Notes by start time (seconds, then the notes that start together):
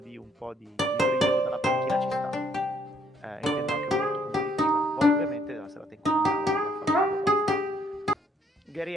Already playing: G4 C5
0.79 D5
0.99 C5
1.21 D5
1.64 C3 C5
1.90 G3
2.11 C4
2.33 D4
2.54 G4
3.43 D3 D5
3.68 C5
3.91 G#4
4.34 G4
4.58 D#4
5.01 D4
6.05 D#4
6.25 G4
6.47 G#4
6.87 G4
7.27 G#4
7.48 G4
8.08 G#4